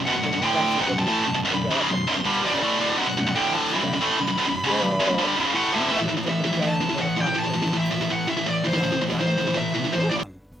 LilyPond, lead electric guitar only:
\new Staff \with { instrumentName = "Lead electric guitar" } { \time 4/4 \key a \dorian \tempo 4 = 164 fis''4 g''4 fis''8 a''4 r8 | b''4 c'''4 b''8 d''4. | fis''4 g''8 a''8 b''2~ | b''2. fis''8 e''8~ |
e''8 r8 e''4 a''4 fis''8 g''8 | a''4 e''4 fis''8 e''8 d''8 c''8~ | c''8 r8 c''4 e''4 c''8 d''8 | }